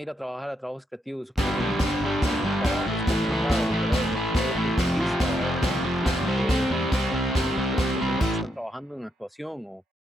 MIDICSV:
0, 0, Header, 1, 4, 480
1, 0, Start_track
1, 0, Tempo, 424028
1, 1561, Time_signature, 4, 2, 24, 8
1, 4925, Tempo, 429185
1, 11149, End_track
2, 0, Start_track
2, 0, Title_t, "Overdriven electric guitar"
2, 0, Program_c, 0, 29
2, 1568, Note_on_c, 0, 43, 97
2, 1577, Note_on_c, 0, 50, 105
2, 1582, Note_on_c, 0, 55, 104
2, 1806, Note_off_c, 0, 43, 0
2, 1820, Note_off_c, 0, 50, 0
2, 1820, Note_on_c, 0, 43, 81
2, 1825, Note_off_c, 0, 55, 0
2, 1834, Note_on_c, 0, 50, 90
2, 1839, Note_on_c, 0, 55, 86
2, 2057, Note_off_c, 0, 43, 0
2, 2071, Note_on_c, 0, 43, 81
2, 2072, Note_off_c, 0, 50, 0
2, 2083, Note_off_c, 0, 55, 0
2, 2086, Note_on_c, 0, 50, 92
2, 2102, Note_on_c, 0, 55, 94
2, 2286, Note_off_c, 0, 43, 0
2, 2300, Note_on_c, 0, 43, 82
2, 2301, Note_off_c, 0, 50, 0
2, 2312, Note_off_c, 0, 55, 0
2, 2315, Note_on_c, 0, 50, 87
2, 2326, Note_on_c, 0, 55, 107
2, 2520, Note_off_c, 0, 43, 0
2, 2530, Note_off_c, 0, 50, 0
2, 2533, Note_on_c, 0, 43, 96
2, 2544, Note_on_c, 0, 50, 96
2, 2546, Note_off_c, 0, 55, 0
2, 2560, Note_on_c, 0, 55, 99
2, 2745, Note_off_c, 0, 43, 0
2, 2758, Note_on_c, 0, 43, 84
2, 2762, Note_off_c, 0, 55, 0
2, 2768, Note_off_c, 0, 50, 0
2, 2776, Note_on_c, 0, 55, 98
2, 2781, Note_on_c, 0, 50, 90
2, 2984, Note_off_c, 0, 43, 0
2, 2996, Note_off_c, 0, 50, 0
2, 2997, Note_on_c, 0, 43, 86
2, 3004, Note_off_c, 0, 55, 0
2, 3010, Note_on_c, 0, 50, 92
2, 3017, Note_on_c, 0, 55, 97
2, 3223, Note_off_c, 0, 43, 0
2, 3230, Note_off_c, 0, 50, 0
2, 3233, Note_off_c, 0, 55, 0
2, 3252, Note_on_c, 0, 45, 86
2, 3263, Note_on_c, 0, 52, 103
2, 3267, Note_on_c, 0, 57, 107
2, 3478, Note_off_c, 0, 45, 0
2, 3488, Note_off_c, 0, 52, 0
2, 3491, Note_on_c, 0, 45, 100
2, 3502, Note_on_c, 0, 52, 106
2, 3508, Note_off_c, 0, 57, 0
2, 3512, Note_on_c, 0, 57, 100
2, 3727, Note_off_c, 0, 45, 0
2, 3741, Note_on_c, 0, 45, 91
2, 3743, Note_off_c, 0, 52, 0
2, 3756, Note_on_c, 0, 52, 98
2, 3759, Note_off_c, 0, 57, 0
2, 3764, Note_on_c, 0, 57, 93
2, 3972, Note_off_c, 0, 45, 0
2, 3973, Note_off_c, 0, 52, 0
2, 3986, Note_on_c, 0, 45, 80
2, 3987, Note_on_c, 0, 52, 87
2, 3995, Note_off_c, 0, 57, 0
2, 4000, Note_on_c, 0, 57, 89
2, 4199, Note_off_c, 0, 45, 0
2, 4203, Note_off_c, 0, 52, 0
2, 4212, Note_on_c, 0, 45, 89
2, 4217, Note_on_c, 0, 52, 100
2, 4220, Note_off_c, 0, 57, 0
2, 4234, Note_on_c, 0, 57, 107
2, 4436, Note_off_c, 0, 45, 0
2, 4450, Note_on_c, 0, 45, 95
2, 4452, Note_off_c, 0, 52, 0
2, 4465, Note_on_c, 0, 52, 102
2, 4466, Note_off_c, 0, 57, 0
2, 4480, Note_on_c, 0, 57, 110
2, 4686, Note_off_c, 0, 45, 0
2, 4699, Note_off_c, 0, 52, 0
2, 4700, Note_off_c, 0, 57, 0
2, 4700, Note_on_c, 0, 45, 74
2, 4713, Note_on_c, 0, 52, 94
2, 4714, Note_on_c, 0, 57, 89
2, 4915, Note_off_c, 0, 45, 0
2, 4929, Note_on_c, 0, 45, 90
2, 4930, Note_off_c, 0, 52, 0
2, 4943, Note_on_c, 0, 52, 83
2, 4944, Note_off_c, 0, 57, 0
2, 4957, Note_on_c, 0, 57, 94
2, 5149, Note_off_c, 0, 45, 0
2, 5162, Note_off_c, 0, 52, 0
2, 5163, Note_on_c, 0, 45, 90
2, 5174, Note_off_c, 0, 57, 0
2, 5175, Note_on_c, 0, 52, 89
2, 5187, Note_on_c, 0, 57, 96
2, 5387, Note_off_c, 0, 45, 0
2, 5393, Note_off_c, 0, 52, 0
2, 5399, Note_off_c, 0, 57, 0
2, 5413, Note_on_c, 0, 41, 88
2, 5423, Note_on_c, 0, 48, 92
2, 5431, Note_on_c, 0, 53, 105
2, 5627, Note_off_c, 0, 41, 0
2, 5641, Note_on_c, 0, 41, 89
2, 5646, Note_off_c, 0, 48, 0
2, 5649, Note_off_c, 0, 53, 0
2, 5659, Note_on_c, 0, 48, 85
2, 5663, Note_on_c, 0, 53, 104
2, 5871, Note_off_c, 0, 41, 0
2, 5885, Note_on_c, 0, 41, 77
2, 5892, Note_off_c, 0, 48, 0
2, 5901, Note_off_c, 0, 53, 0
2, 5905, Note_on_c, 0, 48, 81
2, 5914, Note_on_c, 0, 53, 93
2, 6103, Note_off_c, 0, 41, 0
2, 6116, Note_on_c, 0, 41, 102
2, 6118, Note_off_c, 0, 48, 0
2, 6126, Note_off_c, 0, 53, 0
2, 6131, Note_on_c, 0, 48, 100
2, 6139, Note_on_c, 0, 53, 93
2, 6342, Note_off_c, 0, 41, 0
2, 6353, Note_off_c, 0, 48, 0
2, 6356, Note_on_c, 0, 41, 89
2, 6366, Note_off_c, 0, 53, 0
2, 6366, Note_on_c, 0, 48, 99
2, 6379, Note_on_c, 0, 53, 124
2, 6582, Note_off_c, 0, 41, 0
2, 6589, Note_off_c, 0, 48, 0
2, 6595, Note_on_c, 0, 41, 88
2, 6601, Note_off_c, 0, 53, 0
2, 6602, Note_on_c, 0, 48, 96
2, 6614, Note_on_c, 0, 53, 105
2, 6802, Note_off_c, 0, 41, 0
2, 6816, Note_on_c, 0, 41, 94
2, 6818, Note_off_c, 0, 53, 0
2, 6821, Note_off_c, 0, 48, 0
2, 6832, Note_on_c, 0, 53, 102
2, 6835, Note_on_c, 0, 48, 97
2, 7052, Note_off_c, 0, 41, 0
2, 7054, Note_off_c, 0, 48, 0
2, 7060, Note_off_c, 0, 53, 0
2, 7067, Note_on_c, 0, 48, 91
2, 7080, Note_on_c, 0, 55, 109
2, 7092, Note_on_c, 0, 60, 112
2, 7316, Note_off_c, 0, 48, 0
2, 7318, Note_off_c, 0, 55, 0
2, 7329, Note_on_c, 0, 48, 89
2, 7330, Note_off_c, 0, 60, 0
2, 7332, Note_on_c, 0, 55, 89
2, 7343, Note_on_c, 0, 60, 111
2, 7554, Note_off_c, 0, 48, 0
2, 7565, Note_off_c, 0, 55, 0
2, 7567, Note_on_c, 0, 48, 85
2, 7576, Note_off_c, 0, 60, 0
2, 7578, Note_on_c, 0, 55, 94
2, 7590, Note_on_c, 0, 60, 96
2, 7784, Note_off_c, 0, 48, 0
2, 7797, Note_on_c, 0, 48, 97
2, 7804, Note_off_c, 0, 55, 0
2, 7811, Note_off_c, 0, 60, 0
2, 7818, Note_on_c, 0, 55, 91
2, 7825, Note_on_c, 0, 60, 99
2, 8013, Note_off_c, 0, 48, 0
2, 8027, Note_on_c, 0, 48, 93
2, 8029, Note_off_c, 0, 55, 0
2, 8035, Note_off_c, 0, 60, 0
2, 8043, Note_on_c, 0, 55, 99
2, 8048, Note_on_c, 0, 60, 117
2, 8269, Note_off_c, 0, 48, 0
2, 8282, Note_on_c, 0, 48, 93
2, 8291, Note_off_c, 0, 55, 0
2, 8293, Note_off_c, 0, 60, 0
2, 8305, Note_on_c, 0, 55, 115
2, 8306, Note_on_c, 0, 60, 103
2, 8515, Note_off_c, 0, 48, 0
2, 8526, Note_off_c, 0, 55, 0
2, 8528, Note_off_c, 0, 60, 0
2, 8528, Note_on_c, 0, 48, 86
2, 8539, Note_on_c, 0, 55, 92
2, 8541, Note_on_c, 0, 60, 105
2, 8767, Note_off_c, 0, 48, 0
2, 8768, Note_off_c, 0, 55, 0
2, 8780, Note_on_c, 0, 48, 93
2, 8781, Note_off_c, 0, 60, 0
2, 8782, Note_on_c, 0, 55, 93
2, 8794, Note_on_c, 0, 60, 102
2, 9003, Note_off_c, 0, 48, 0
2, 9007, Note_off_c, 0, 55, 0
2, 9008, Note_off_c, 0, 60, 0
2, 9016, Note_on_c, 0, 48, 89
2, 9020, Note_on_c, 0, 55, 88
2, 9022, Note_on_c, 0, 60, 101
2, 9229, Note_off_c, 0, 48, 0
2, 9234, Note_on_c, 0, 45, 98
2, 9237, Note_off_c, 0, 55, 0
2, 9238, Note_off_c, 0, 60, 0
2, 9248, Note_on_c, 0, 52, 96
2, 9254, Note_on_c, 0, 57, 97
2, 9431, Note_off_c, 0, 45, 0
2, 9438, Note_off_c, 0, 52, 0
2, 9441, Note_off_c, 0, 57, 0
2, 11149, End_track
3, 0, Start_track
3, 0, Title_t, "Fingered electric bass"
3, 0, Program_c, 1, 33
3, 1555, Note_on_c, 1, 31, 100
3, 1717, Note_off_c, 1, 31, 0
3, 1802, Note_on_c, 1, 35, 88
3, 1961, Note_off_c, 1, 35, 0
3, 2034, Note_on_c, 1, 31, 92
3, 2196, Note_off_c, 1, 31, 0
3, 2265, Note_on_c, 1, 31, 94
3, 2430, Note_off_c, 1, 31, 0
3, 2517, Note_on_c, 1, 38, 97
3, 2678, Note_off_c, 1, 38, 0
3, 2747, Note_on_c, 1, 31, 94
3, 2911, Note_off_c, 1, 31, 0
3, 3001, Note_on_c, 1, 31, 91
3, 3161, Note_off_c, 1, 31, 0
3, 3241, Note_on_c, 1, 33, 88
3, 3400, Note_off_c, 1, 33, 0
3, 3482, Note_on_c, 1, 33, 101
3, 3641, Note_off_c, 1, 33, 0
3, 3714, Note_on_c, 1, 37, 95
3, 3876, Note_off_c, 1, 37, 0
3, 3959, Note_on_c, 1, 33, 92
3, 4120, Note_off_c, 1, 33, 0
3, 4191, Note_on_c, 1, 33, 87
3, 4355, Note_off_c, 1, 33, 0
3, 4440, Note_on_c, 1, 28, 83
3, 4601, Note_off_c, 1, 28, 0
3, 4662, Note_on_c, 1, 33, 97
3, 4830, Note_off_c, 1, 33, 0
3, 4921, Note_on_c, 1, 33, 97
3, 5081, Note_off_c, 1, 33, 0
3, 5147, Note_on_c, 1, 33, 91
3, 5311, Note_off_c, 1, 33, 0
3, 5400, Note_on_c, 1, 29, 104
3, 5559, Note_off_c, 1, 29, 0
3, 5618, Note_on_c, 1, 33, 100
3, 5785, Note_off_c, 1, 33, 0
3, 5886, Note_on_c, 1, 29, 95
3, 6043, Note_off_c, 1, 29, 0
3, 6104, Note_on_c, 1, 29, 96
3, 6269, Note_off_c, 1, 29, 0
3, 6343, Note_on_c, 1, 36, 85
3, 6508, Note_off_c, 1, 36, 0
3, 6574, Note_on_c, 1, 29, 96
3, 6742, Note_off_c, 1, 29, 0
3, 6830, Note_on_c, 1, 29, 100
3, 7084, Note_off_c, 1, 29, 0
3, 7084, Note_on_c, 1, 36, 97
3, 7242, Note_off_c, 1, 36, 0
3, 7315, Note_on_c, 1, 36, 105
3, 7476, Note_off_c, 1, 36, 0
3, 7551, Note_on_c, 1, 40, 96
3, 7714, Note_off_c, 1, 40, 0
3, 7799, Note_on_c, 1, 36, 98
3, 7960, Note_off_c, 1, 36, 0
3, 8035, Note_on_c, 1, 36, 99
3, 8197, Note_off_c, 1, 36, 0
3, 8285, Note_on_c, 1, 31, 92
3, 8444, Note_off_c, 1, 31, 0
3, 8529, Note_on_c, 1, 36, 103
3, 8687, Note_off_c, 1, 36, 0
3, 8762, Note_on_c, 1, 36, 94
3, 8922, Note_off_c, 1, 36, 0
3, 9030, Note_on_c, 1, 36, 96
3, 9181, Note_off_c, 1, 36, 0
3, 9242, Note_on_c, 1, 33, 95
3, 9466, Note_off_c, 1, 33, 0
3, 11149, End_track
4, 0, Start_track
4, 0, Title_t, "Drums"
4, 1555, Note_on_c, 9, 49, 57
4, 1558, Note_on_c, 9, 38, 93
4, 1560, Note_on_c, 9, 36, 100
4, 1668, Note_off_c, 9, 49, 0
4, 1672, Note_off_c, 9, 38, 0
4, 1673, Note_off_c, 9, 36, 0
4, 2027, Note_on_c, 9, 49, 61
4, 2031, Note_on_c, 9, 38, 111
4, 2037, Note_on_c, 9, 36, 95
4, 2141, Note_off_c, 9, 49, 0
4, 2144, Note_off_c, 9, 38, 0
4, 2151, Note_off_c, 9, 36, 0
4, 2516, Note_on_c, 9, 36, 107
4, 2516, Note_on_c, 9, 49, 67
4, 2520, Note_on_c, 9, 38, 112
4, 2630, Note_off_c, 9, 36, 0
4, 2630, Note_off_c, 9, 49, 0
4, 2633, Note_off_c, 9, 38, 0
4, 2992, Note_on_c, 9, 49, 64
4, 2995, Note_on_c, 9, 38, 123
4, 2996, Note_on_c, 9, 36, 109
4, 3105, Note_off_c, 9, 49, 0
4, 3108, Note_off_c, 9, 38, 0
4, 3109, Note_off_c, 9, 36, 0
4, 3479, Note_on_c, 9, 36, 110
4, 3479, Note_on_c, 9, 49, 62
4, 3483, Note_on_c, 9, 38, 106
4, 3593, Note_off_c, 9, 36, 0
4, 3593, Note_off_c, 9, 49, 0
4, 3596, Note_off_c, 9, 38, 0
4, 3959, Note_on_c, 9, 36, 95
4, 3967, Note_on_c, 9, 49, 58
4, 3971, Note_on_c, 9, 38, 106
4, 4072, Note_off_c, 9, 36, 0
4, 4081, Note_off_c, 9, 49, 0
4, 4084, Note_off_c, 9, 38, 0
4, 4441, Note_on_c, 9, 36, 111
4, 4444, Note_on_c, 9, 49, 61
4, 4447, Note_on_c, 9, 38, 108
4, 4554, Note_off_c, 9, 36, 0
4, 4557, Note_off_c, 9, 49, 0
4, 4560, Note_off_c, 9, 38, 0
4, 4922, Note_on_c, 9, 36, 111
4, 4927, Note_on_c, 9, 49, 57
4, 4931, Note_on_c, 9, 38, 117
4, 5034, Note_off_c, 9, 36, 0
4, 5039, Note_off_c, 9, 49, 0
4, 5043, Note_off_c, 9, 38, 0
4, 5402, Note_on_c, 9, 36, 96
4, 5405, Note_on_c, 9, 49, 58
4, 5409, Note_on_c, 9, 38, 105
4, 5513, Note_off_c, 9, 36, 0
4, 5517, Note_off_c, 9, 49, 0
4, 5520, Note_off_c, 9, 38, 0
4, 5874, Note_on_c, 9, 49, 54
4, 5877, Note_on_c, 9, 38, 115
4, 5878, Note_on_c, 9, 36, 108
4, 5985, Note_off_c, 9, 49, 0
4, 5989, Note_off_c, 9, 38, 0
4, 5990, Note_off_c, 9, 36, 0
4, 6349, Note_on_c, 9, 49, 68
4, 6352, Note_on_c, 9, 38, 102
4, 6354, Note_on_c, 9, 36, 110
4, 6461, Note_off_c, 9, 49, 0
4, 6464, Note_off_c, 9, 38, 0
4, 6465, Note_off_c, 9, 36, 0
4, 6836, Note_on_c, 9, 49, 61
4, 6837, Note_on_c, 9, 36, 115
4, 6840, Note_on_c, 9, 38, 117
4, 6948, Note_off_c, 9, 49, 0
4, 6949, Note_off_c, 9, 36, 0
4, 6952, Note_off_c, 9, 38, 0
4, 7319, Note_on_c, 9, 36, 99
4, 7319, Note_on_c, 9, 49, 63
4, 7322, Note_on_c, 9, 38, 109
4, 7430, Note_off_c, 9, 49, 0
4, 7431, Note_off_c, 9, 36, 0
4, 7434, Note_off_c, 9, 38, 0
4, 7797, Note_on_c, 9, 49, 57
4, 7800, Note_on_c, 9, 36, 121
4, 7801, Note_on_c, 9, 38, 104
4, 7909, Note_off_c, 9, 49, 0
4, 7912, Note_off_c, 9, 36, 0
4, 7913, Note_off_c, 9, 38, 0
4, 8280, Note_on_c, 9, 49, 55
4, 8282, Note_on_c, 9, 36, 116
4, 8283, Note_on_c, 9, 38, 113
4, 8392, Note_off_c, 9, 49, 0
4, 8394, Note_off_c, 9, 36, 0
4, 8395, Note_off_c, 9, 38, 0
4, 8756, Note_on_c, 9, 49, 58
4, 8759, Note_on_c, 9, 38, 118
4, 8762, Note_on_c, 9, 36, 121
4, 8867, Note_off_c, 9, 49, 0
4, 8871, Note_off_c, 9, 38, 0
4, 8874, Note_off_c, 9, 36, 0
4, 9235, Note_on_c, 9, 57, 91
4, 9243, Note_on_c, 9, 36, 102
4, 9347, Note_off_c, 9, 57, 0
4, 9354, Note_off_c, 9, 36, 0
4, 11149, End_track
0, 0, End_of_file